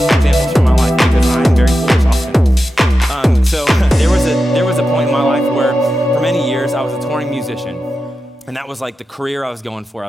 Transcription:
Already playing: string section D3 D4 B4 E5
0.11 kick, clap, closed hi-hat
0.22 closed hi-hat
0.33 open hi-hat
0.44 closed hi-hat
0.55 string section E3 B3 G4, kick, closed hi-hat
0.67 closed hi-hat
0.78 open hi-hat
0.89 closed hi-hat
1.00 kick, clap, closed hi-hat
1.11 closed hi-hat
1.23 open hi-hat
1.34 closed hi-hat
1.45 kick, closed hi-hat
1.56 closed hi-hat
1.67 open hi-hat
1.90 kick, clap, closed hi-hat
2.01 closed hi-hat
2.12 open hi-hat
2.23 closed hi-hat
2.35 kick, closed hi-hat
2.46 closed hi-hat
2.57 open hi-hat
2.68 closed hi-hat
2.79 kick, clap, closed hi-hat
2.90 closed hi-hat
3.02 clap, open hi-hat
3.13 closed hi-hat
3.24 kick, closed hi-hat
3.35 closed hi-hat
3.46 open hi-hat
3.69 kick, clap, closed hi-hat
3.80 closed hi-hat
3.91 string section B2 B3 D4 C#5, kick, crash

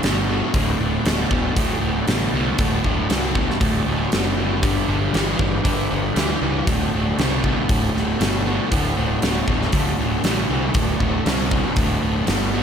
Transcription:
Already playing: tonewheel organ D4 F#4 A4 C5
0.03 picked electric bass G1, overdriven electric guitar D2 B2, snare, open hi-hat
0.29 overdriven electric guitar D2 B2
0.54 picked electric bass D1, overdriven electric guitar D2 A2, tonewheel organ G4 A#4 C#5 D#5, kick, open hi-hat
0.69 tonewheel organ F#4 A4 C5 D5
0.79 picked electric bass D1, overdriven electric guitar D2 A2
1.05 picked electric bass D1, overdriven electric guitar D2 B2, snare, open hi-hat
1.31 picked electric bass D1, overdriven electric guitar D2 B2, kick
1.55 overdriven electric guitar D2 A2, picked electric bass D2, kick, open hi-hat
1.81 picked electric bass D1, overdriven electric guitar D2 A2
2.07 picked electric bass A1, overdriven electric guitar D2 B2, snare, open hi-hat
2.33 picked electric bass C2, overdriven electric guitar D2 B2
2.58 picked electric bass D1, overdriven electric guitar D2 A2, kick, open hi-hat
2.84 picked electric bass D1, overdriven electric guitar D2 A2, kick
3.09 picked electric bass C2, overdriven electric guitar D2 B2, snare, open hi-hat
3.34 overdriven electric guitar D2 B2, kick
3.50 snare
3.60 picked electric bass D1, overdriven electric guitar D2 A2, kick, open hi-hat
3.86 picked electric bass D1, overdriven electric guitar D2 A2
4.12 picked electric bass F#1, overdriven electric guitar D2 B2, snare, open hi-hat
4.37 overdriven electric guitar D2 B2
4.62 picked electric bass G1, overdriven electric guitar G2 D3, tonewheel organ D4 F4 G4 B4, kick, open hi-hat
4.87 picked electric bass G1, overdriven electric guitar G2 D3
5.13 picked electric bass G1, overdriven electric guitar G2 E3, snare, open hi-hat
5.38 picked electric bass G1, overdriven electric guitar G2 E3, kick
5.64 overdriven electric guitar G2 D3, picked electric bass G2, kick, open hi-hat
5.90 picked electric bass G1, overdriven electric guitar G2 D3
6.16 picked electric bass D2, overdriven electric guitar G2 E3, snare, open hi-hat
6.41 picked electric bass C#2, overdriven electric guitar G2 E3
6.66 picked electric bass D1, overdriven electric guitar D2 A2, tonewheel organ D4 F#4 A4 C5, kick, open hi-hat
6.93 picked electric bass D1, overdriven electric guitar D2 A2
7.18 picked electric bass C2, overdriven electric guitar D2 B2, snare, open hi-hat
7.44 overdriven electric guitar D2 B2, kick
7.69 picked electric bass D1, overdriven electric guitar D2 A2, kick, open hi-hat
7.95 picked electric bass D1, overdriven electric guitar D2 A2, snare
8.20 picked electric bass G1, overdriven electric guitar D2 B2, snare, open hi-hat
8.46 overdriven electric guitar D2 B2
8.71 picked electric bass D1, overdriven electric guitar D2 A2, kick, open hi-hat
8.96 picked electric bass D1, overdriven electric guitar D2 A2
9.22 picked electric bass D1, overdriven electric guitar D2 B2, snare, open hi-hat
9.48 picked electric bass D1, overdriven electric guitar D2 B2, kick
9.61 snare
9.72 overdriven electric guitar D2 A2, picked electric bass D2, kick, open hi-hat
9.98 picked electric bass D1, overdriven electric guitar D2 A2
10.24 picked electric bass A1, overdriven electric guitar D2 B2, snare, open hi-hat
10.49 picked electric bass C2, overdriven electric guitar D2 B2
10.74 picked electric bass D1, overdriven electric guitar D2 A2, tonewheel organ C4 D4 F#4 A4, kick, open hi-hat
10.99 picked electric bass D1, overdriven electric guitar D2 A2, kick
11.25 picked electric bass C2, overdriven electric guitar D2 B2, snare, open hi-hat
11.51 overdriven electric guitar D2 B2, kick
11.76 picked electric bass D1, overdriven electric guitar D2 A2, kick, open hi-hat
12.02 picked electric bass D1, overdriven electric guitar D2 A2
12.26 picked electric bass G1, overdriven electric guitar D2 B2, snare, open hi-hat
12.52 overdriven electric guitar D2 B2

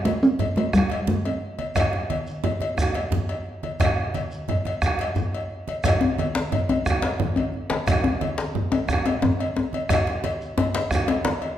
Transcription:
0.05 talking drum A3, cowbell, high conga
0.23 talking drum C4, shekere
0.39 cowbell, high conga, djembe bass, low conga
0.56 talking drum A3, cowbell, high conga
0.67 talking drum A3
0.73 talking drum G3, bombo rim, bombo low, djembe tone, shekere
0.90 cowbell, djembe slap
1.07 talking drum A3, high conga, djembe bass
1.25 talking drum C4, bombo rim, cowbell, djembe slap
1.41 djembe slap
1.59 cowbell, high conga
1.75 bombo rim, bombo low, cowbell, djembe tone, djembe bass, low conga, shekere
1.93 bombo rim, djembe slap, high conga
2.10 cowbell, high conga
2.27 shekere
2.44 cowbell, high conga, djembe bass, low conga
2.60 cowbell, high conga
2.77 bombo rim, bombo low, djembe tone, shekere
2.95 cowbell, djembe slap
3.11 high conga, djembe bass, low conga
3.29 bombo rim, cowbell, djembe slap
3.46 djembe slap
3.63 cowbell, high conga
3.80 bombo rim, bombo low, cowbell, djembe tone, djembe bass, low conga, shekere
4.14 cowbell, high conga, shekere
4.31 shekere
4.48 cowbell, djembe slap, djembe bass, low conga
4.65 bombo rim, cowbell, high conga
4.82 bombo rim, bombo low, djembe tone, shekere
4.99 bombo rim, cowbell, djembe slap, high conga, shekere
5.15 djembe bass, low conga, shekere
5.33 bombo rim, cowbell
5.68 cowbell, high conga
5.84 bombo rim, bombo low, cowbell, djembe tone, djembe bass, low conga, shekere
6.01 bombo rim, djembe slap, high conga, djembe bass
6.19 cowbell, high conga
6.35 djembe slap, shekere
6.52 cowbell, high conga, djembe bass, low conga
6.69 cowbell, high conga, djembe bass
6.86 bombo rim, bombo low, djembe tone, shekere
7.02 cowbell, djembe slap
7.19 high conga, djembe bass, low conga
7.36 bombo rim, cowbell, djembe slap, djembe bass
7.54 djembe slap
7.70 cowbell, djembe slap, high conga
7.87 bombo rim, bombo low, cowbell, djembe tone, djembe bass, low conga, shekere
8.04 bombo rim, djembe slap, high conga, djembe bass
8.21 cowbell, high conga
8.38 djembe slap, shekere
8.55 high conga, djembe bass, low conga
8.72 cowbell, djembe tone, high conga
8.88 bombo rim, bombo low, djembe tone, shekere
9.05 cowbell, djembe slap, djembe tone
9.22 djembe tone, high conga, djembe bass, low conga
9.39 bombo rim, cowbell, djembe slap
9.56 djembe slap, djembe tone
9.73 cowbell, high conga
9.89 bombo rim, bombo low, cowbell, djembe tone, djembe bass, low conga, shekere
10.06 bombo rim, djembe slap, high conga
10.24 cowbell, high conga
10.41 shekere
10.58 cowbell, djembe tone, high conga, djembe bass, low conga
10.75 cowbell, djembe slap, high conga
10.91 bombo rim, bombo low, djembe tone, shekere
11.08 cowbell, djembe slap, djembe tone
11.25 djembe slap, high conga, low conga
11.42 bombo rim, cowbell, djembe slap

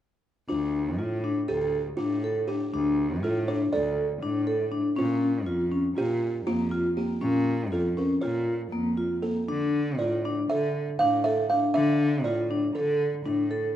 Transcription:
0.49 cello D2, vibraphone D4, kalimba F4
0.99 cello A2, vibraphone F4
1.24 vibraphone D4
1.48 cello D2, kalimba G4, vibraphone A4
1.97 cello A2, vibraphone D4, kalimba F4
2.24 vibraphone A4
2.48 vibraphone D4, kalimba G4
2.74 cello D2, vibraphone D4
3.23 cello A2, vibraphone F4, kalimba A4
3.48 vibraphone D4, kalimba C#5
3.73 cello D2, vibraphone A4, kalimba D5
4.22 cello A2, vibraphone D4
4.47 vibraphone A4
4.72 vibraphone D4
4.96 cello A#2, vibraphone C#4, kalimba F4
5.46 cello F2, vibraphone F4
5.72 vibraphone C#4
5.97 cello A#2, vibraphone F4, kalimba G4
6.47 cello F2, vibraphone A#3, kalimba F4
6.71 vibraphone F4
6.97 vibraphone A#3, kalimba G4
7.21 cello A#2, vibraphone C#4
7.72 cello F2, vibraphone F4, kalimba A4
7.97 vibraphone C#4, kalimba A#4
8.21 cello A#2, vibraphone F4, kalimba C#5
8.72 cello F2, vibraphone A#3
8.97 vibraphone F4
9.22 vibraphone A#3, kalimba A4
9.49 cello D3, vibraphone D4
9.99 cello A2, vibraphone F4, kalimba D5
10.25 vibraphone D4
10.50 cello D3, vibraphone A4, kalimba E5
10.99 cello A2, vibraphone D4, kalimba F5
11.24 vibraphone A4, kalimba E5
11.50 vibraphone D4, kalimba F5
11.74 cello D3, vibraphone D4, kalimba E5
12.24 cello A2, vibraphone F4, kalimba D5
12.51 vibraphone D4
12.75 cello D3, kalimba A4, vibraphone A4
13.26 cello A2, vibraphone D4
13.51 vibraphone A4

